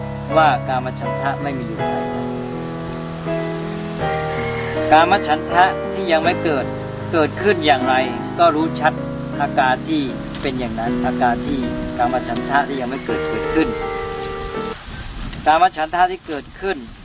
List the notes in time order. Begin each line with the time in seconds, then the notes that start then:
Already playing: C#2 G#2 B4 E5 G#5 B5
0.28 C#3 C#5 E5 C#6
0.64 G#2
1.02 C#3 B4 E5
1.06 B5
1.40 E3
1.77 E1 E2 G#4 B4 E5 G#5
2.14 B2
2.52 E3
2.87 B2
3.25 E3 E4 G#4 E5
3.62 G#3
3.99 D#1 D#2 G4 A#4 D#5 G5
4.37 A#2
4.75 D#3 D#4 D#5
5.12 A#2 D#4 D#5
5.49 D#3 D4 G4 D5
5.85 G3
6.23 G#1 G#2 C4 D#4 G#4 C5
6.61 C3
7.00 G#2
7.37 F#4 D#5
7.78 G#2 G#3 C4 E4 F#5
7.98 G#5
8.19 C3
8.57 C#2 E3 G#3 B3
8.97 C#4
9.33 G#3 D#4
10.09 E3 G#3 C#4
10.85 B2 E3 F#3 B3
11.63 D#4
12.01 E4
12.35 E3 F#3 B3 F#4
13.09 D#2 D#4 G4 A#4
13.44 A4
13.81 G4
14.18 G4
14.54 D#3 G3 A#3 A4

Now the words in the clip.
ว่ากามฉันทะไม่มีอยู่ภายในกามฉันทะที่ยังไม่เกิดเกิดขึ้นอย่างไรก็รู้ชัดอาการที่เป็นอย่างนั้น อาการที่กามฉันทะที่ยังไม่เกิดเกิดขึ้นกามฉันทะที่เกิดขึ้น